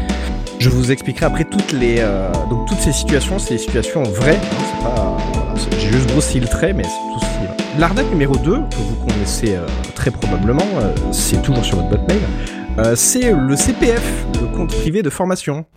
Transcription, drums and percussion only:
0.09 snare loud
0.09 closed hi-hat medium
0.47 closed hi-hat medium
0.84 closed hi-hat medium
1.22 closed hi-hat medium
1.59 snare loud
1.59 closed hi-hat medium
1.80 snare soft
1.97 snare soft
1.97 closed hi-hat medium
2.34 kick loud
2.34 closed hi-hat medium
2.72 open hi-hat medium
3.09 snare loud
3.09 closed hi-hat medium
3.47 closed hi-hat medium
3.68 snare soft
3.84 closed hi-hat medium
4.05 closed hi-hat soft
4.21 snare medium
4.21 closed hi-hat medium
4.32 snare medium
4.32 closed hi-hat medium
4.43 snare medium
4.43 closed hi-hat medium
4.51 snare medium
4.51 closed hi-hat medium
4.59 snare loud
4.59 closed hi-hat medium
4.80 closed hi-hat soft
4.97 kick medium
4.97 closed hi-hat medium
5.18 snare soft
5.34 kick loud
5.34 closed hi-hat medium
5.56 snare soft
5.72 snare loud
5.72 closed hi-hat medium
5.92 snare loud
5.92 closed hi-hat medium
6.08 snare loud
6.08 closed hi-hat medium
6.47 closed hi-hat medium
6.84 open hi-hat medium
7.22 snare loud
7.22 closed hi-hat medium
7.59 snare loud
7.59 closed hi-hat medium
7.80 snare soft
7.97 snare soft
7.97 closed hi-hat medium
8.34 kick loud
8.34 closed hi-hat medium
8.71 open hi-hat medium
9.09 snare loud
9.09 closed hi-hat medium
9.46 closed hi-hat medium
9.68 snare soft
9.84 closed hi-hat medium
10.06 closed hi-hat soft
10.22 snare soft
10.22 closed hi-hat medium
10.43 kick medium
10.59 snare loud
10.59 closed hi-hat medium
10.81 closed hi-hat soft
10.97 kick medium
10.97 closed hi-hat medium
11.18 snare soft
11.34 kick loud
11.34 closed hi-hat medium
11.56 snare soft
11.72 closed hi-hat medium
11.93 kick medium
12.09 snare loud
12.09 closed hi-hat medium
12.47 closed hi-hat medium
12.84 closed hi-hat medium
13.22 closed hi-hat medium
13.59 snare loud
13.59 closed hi-hat medium
13.81 snare soft
13.97 snare soft
13.97 closed hi-hat medium
14.34 kick loud
14.34 closed hi-hat medium
14.72 open hi-hat medium

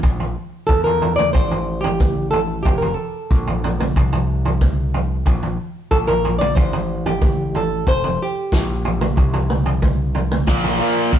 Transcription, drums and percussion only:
0.03 kick loud
0.03 floor tom medium
0.20 floor tom medium
0.69 kick loud
0.86 floor tom medium
1.02 floor tom medium
1.19 floor tom medium
1.19 mid tom medium
1.35 kick loud
1.35 floor tom medium
1.51 floor tom medium
1.84 floor tom medium
2.00 kick loud
2.00 mid tom medium
2.33 floor tom medium
2.65 kick medium
2.65 floor tom medium
2.82 floor tom medium
3.31 kick loud
3.47 floor tom medium
3.64 floor tom medium
3.80 floor tom medium
3.80 mid tom medium
3.96 kick loud
3.96 floor tom medium
4.13 floor tom medium
4.45 floor tom medium
4.61 kick loud
4.61 mid tom medium
4.94 floor tom medium
5.26 kick medium
5.26 floor tom medium
5.43 floor tom medium
5.91 kick medium
6.08 floor tom medium
6.25 floor tom medium
6.41 floor tom medium
6.41 mid tom medium
6.57 kick loud
6.57 floor tom medium
6.73 floor tom medium
7.06 floor tom medium
7.22 kick loud
7.22 mid tom medium
7.55 floor tom medium
7.87 kick medium
7.87 floor tom medium
8.04 floor tom medium
8.52 kick loud
8.52 snare medium
8.85 floor tom medium
9.01 floor tom medium
9.01 mid tom medium
9.17 kick loud
9.17 floor tom medium
9.34 floor tom medium
9.50 mid tom medium
9.66 floor tom medium
9.82 kick medium
9.82 mid tom medium
10.15 floor tom medium
10.31 mid tom medium
10.47 kick medium
10.47 floor tom medium
10.64 floor tom medium
11.13 kick medium

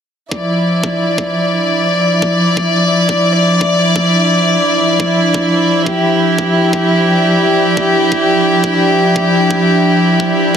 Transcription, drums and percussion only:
0.31 kick loud
0.83 kick loud
1.18 kick loud
2.22 kick loud
2.57 kick loud
3.09 kick loud
3.61 kick loud
3.96 kick loud
5.00 kick loud
5.34 kick loud
5.86 kick loud
6.38 kick loud
6.73 kick loud
7.77 kick loud
8.12 kick loud
8.64 kick loud
9.16 kick medium
9.51 kick loud
10.20 kick medium

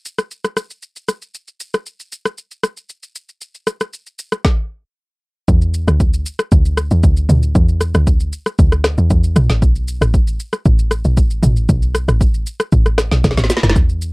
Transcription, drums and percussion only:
0.05 shaker medium
0.18 cross-stick medium
0.18 shaker medium
0.31 shaker medium
0.45 cross-stick medium
0.45 shaker medium
0.57 cross-stick medium
0.57 shaker medium
0.70 shaker medium
0.82 shaker medium
0.96 shaker medium
1.08 cross-stick medium
1.08 shaker loud
1.22 shaker soft
1.34 shaker medium
1.48 shaker soft
1.60 shaker medium
1.74 cross-stick medium
1.74 shaker medium
1.86 shaker medium
2.00 shaker medium
2.12 shaker medium
2.25 cross-stick medium
2.25 shaker medium
2.38 shaker medium
2.51 shaker medium
2.63 cross-stick loud
2.63 shaker medium
2.77 shaker medium
2.89 shaker medium
3.03 shaker medium
3.15 shaker loud
3.29 shaker soft
3.41 shaker medium
3.55 shaker soft
3.67 cross-stick medium
3.67 shaker medium
3.81 cross-stick medium
3.81 shaker medium
3.93 shaker medium
4.06 shaker medium
4.19 shaker medium
4.32 cross-stick medium
4.32 shaker medium
4.45 kick loud
4.45 snare medium
5.48 kick loud
5.48 shaker medium
5.62 shaker soft
5.74 shaker loud
5.88 cross-stick medium
5.88 shaker medium
6.00 kick medium
6.00 shaker medium
6.13 shaker medium
6.26 shaker loud
6.39 cross-stick loud
6.39 shaker medium
6.52 kick loud
6.52 shaker medium
6.65 shaker medium
6.77 cross-stick loud
6.77 shaker medium
6.91 shaker medium
7.03 kick medium
7.03 shaker medium
7.17 shaker medium
7.29 mid tom medium
7.29 shaker loud
7.43 shaker soft
7.55 kick loud
7.55 shaker medium
7.68 shaker soft
7.81 cross-stick medium
7.81 shaker loud
7.95 cross-stick medium
7.95 shaker medium
8.07 kick medium
8.07 shaker medium
8.20 shaker medium
8.33 shaker loud
8.46 cross-stick medium
8.46 shaker medium
8.59 kick loud
8.59 shaker medium
8.72 cross-stick medium
8.72 shaker medium
8.84 cross-stick loud
8.84 snare medium
8.84 shaker medium
8.98 shaker medium
9.10 kick medium
9.10 shaker medium
9.24 shaker medium
9.36 cross-stick medium
9.36 mid tom medium
9.36 shaker loud
9.50 snare medium
9.50 shaker soft
9.62 kick loud
9.62 shaker medium
9.76 shaker soft
9.88 shaker loud
10.02 cross-stick loud
10.02 shaker medium
10.14 kick medium
10.14 shaker medium
10.27 shaker medium
10.40 shaker loud
10.53 cross-stick medium
10.53 shaker medium
10.65 kick loud
10.65 shaker medium
10.79 shaker medium
10.91 cross-stick loud
10.91 shaker medium
11.05 shaker medium
11.17 kick medium
11.17 shaker medium
11.31 shaker medium
11.43 mid tom loud
11.43 shaker loud
11.57 shaker soft
11.69 kick loud
11.69 shaker medium
11.82 shaker soft
11.95 cross-stick loud
11.95 shaker medium
12.08 cross-stick medium
12.08 shaker medium
12.21 kick medium
12.21 shaker medium
12.34 shaker medium
12.46 shaker loud
12.60 cross-stick loud
12.60 shaker medium
12.72 kick loud
12.72 shaker medium
12.86 cross-stick medium
12.86 shaker medium
12.98 cross-stick loud
12.98 snare medium
12.98 shaker medium
13.11 snare medium
13.11 shaker medium
13.24 kick medium
13.24 snare medium
13.24 shaker medium
13.31 snare medium
13.37 snare medium
13.37 shaker medium
13.44 snare medium
13.50 snare medium
13.50 shaker loud
13.57 snare medium
13.63 snare loud
13.63 shaker soft
13.70 snare medium
13.76 kick loud
13.76 shaker medium
13.89 shaker soft
14.02 shaker medium

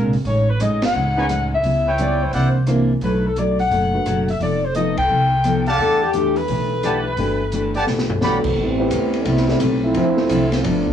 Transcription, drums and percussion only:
0.13 open hi-hat soft
0.25 open hi-hat soft
0.60 closed hi-hat medium
0.82 snare medium
0.82 ride medium
1.29 cross-stick medium
1.29 closed hi-hat medium
1.63 open hi-hat soft
1.98 closed hi-hat soft
2.33 open hi-hat soft
2.67 cross-stick medium
2.67 closed hi-hat medium
3.01 open hi-hat soft
3.36 closed hi-hat soft
3.59 open hi-hat soft
3.72 open hi-hat soft
4.06 cross-stick medium
4.06 closed hi-hat soft
4.28 open hi-hat soft
4.41 open hi-hat soft
4.75 closed hi-hat soft
4.97 kick medium
4.97 ride medium
5.44 cross-stick medium
5.44 closed hi-hat medium
5.67 open hi-hat soft
5.78 open hi-hat soft
6.13 closed hi-hat medium
6.36 open hi-hat soft
6.48 open hi-hat soft
6.83 cross-stick medium
6.83 closed hi-hat soft
7.17 open hi-hat soft
7.52 closed hi-hat medium
7.75 open hi-hat soft
7.87 snare soft
7.98 snare medium
8.10 floor tom medium
8.21 snare medium
8.44 kick medium
8.44 crash medium
8.91 hi-hat pedal medium
8.91 ride medium
9.13 ride soft
9.25 ride medium
9.37 snare soft
9.49 snare soft
9.60 hi-hat pedal medium
9.60 ride medium
9.94 ride medium
10.17 snare medium
10.29 hi-hat pedal medium
10.29 ride medium
10.52 snare medium
10.52 ride soft
10.64 ride medium
10.87 kick medium

